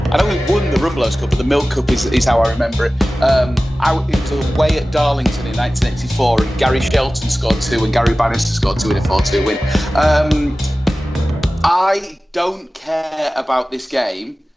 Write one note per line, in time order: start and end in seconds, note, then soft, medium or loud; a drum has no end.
0.00 0.15 B1 medium
0.05 floor tom medium
0.20 0.43 C2 medium
0.20 kick medium
0.20 crash medium
0.47 0.71 C2 medium
0.47 closed hi-hat medium
0.76 0.99 C2 medium
0.76 kick medium
0.76 snare loud
0.76 closed hi-hat medium
1.04 1.28 C2 medium
1.04 closed hi-hat medium
1.32 1.55 C2 medium
1.32 kick medium
1.32 closed hi-hat medium
1.60 1.84 B1 medium
1.60 closed hi-hat medium
1.88 2.12 C2 medium
1.88 kick medium
1.88 snare medium
1.88 closed hi-hat medium
2.17 2.63 C2 medium
2.17 kick medium
2.17 closed hi-hat medium
2.17 floor tom medium
2.31 floor tom medium
2.45 closed hi-hat medium
2.72 2.96 C2 medium
2.72 closed hi-hat medium
3.01 kick medium
3.01 snare loud
3.01 closed hi-hat medium
3.29 3.52 C2 medium
3.29 closed hi-hat medium
3.29 floor tom medium
3.57 3.80 C2 medium
3.57 kick loud
3.57 closed hi-hat medium
3.85 4.08 C2 medium
3.85 closed hi-hat medium
4.13 4.37 C2 medium
4.13 kick medium
4.13 snare medium
4.13 closed hi-hat medium
4.41 4.65 C2 medium
4.41 closed hi-hat medium
4.41 floor tom soft
4.55 floor tom medium
4.69 4.93 B1 medium
4.69 kick loud
4.69 closed hi-hat medium
4.97 5.21 B1 medium
4.97 closed hi-hat medium
5.26 5.49 B1 medium
5.26 kick loud
5.26 snare loud
5.26 closed hi-hat medium
5.54 5.77 B1 medium
5.54 closed hi-hat medium
5.82 6.05 B1 medium
5.82 kick loud
5.82 closed hi-hat medium
6.10 6.33 A1 medium
6.10 closed hi-hat medium
6.38 6.61 B1 medium
6.38 kick medium
6.38 snare medium
6.38 closed hi-hat medium
6.66 6.89 B1 medium
6.66 closed hi-hat medium
6.66 floor tom medium
6.80 floor tom medium
6.94 7.17 B1 medium
6.94 kick loud
6.94 closed hi-hat medium
7.22 7.46 B1 medium
7.22 closed hi-hat medium
7.50 7.74 B1 medium
7.50 kick loud
7.50 snare loud
7.50 closed hi-hat medium
7.78 8.01 B1 medium
7.78 closed hi-hat medium
8.06 8.30 B1 medium
8.06 kick loud
8.06 closed hi-hat medium
8.34 8.58 A1 medium
8.34 closed hi-hat medium
8.63 8.86 B1 loud
8.63 kick medium
8.63 high tom soft
8.76 mid tom medium
8.91 9.14 B1 medium
8.91 mid tom medium
9.05 floor tom medium
9.19 9.42 C2 medium
9.19 kick loud
9.19 crash medium
9.46 closed hi-hat medium
9.62 9.73 C2 medium
9.75 9.98 C2 medium
9.75 kick loud
9.75 snare loud
9.75 closed hi-hat medium
10.03 10.32 D2 medium
10.03 closed hi-hat medium
10.03 floor tom medium
10.31 10.54 C2 loud
10.31 kick loud
10.31 closed hi-hat medium
10.59 10.83 C2 medium
10.59 closed hi-hat medium
10.87 11.11 D2 medium
10.87 kick medium
10.87 snare loud
10.87 closed hi-hat medium
11.15 11.39 D2 medium
11.15 closed hi-hat medium
11.15 floor tom medium
11.29 floor tom medium
11.43 11.67 E2 medium
11.43 kick loud
11.43 closed hi-hat medium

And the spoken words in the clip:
I know we won the Rumbelows Cup, but the Milk Cup is, is how I remember it. Um, I, it was away at Darlington in 1984, and Gary Shelton scored two, and Gary Bannister scored two in a 4-2 win. Um, I don't care about this game.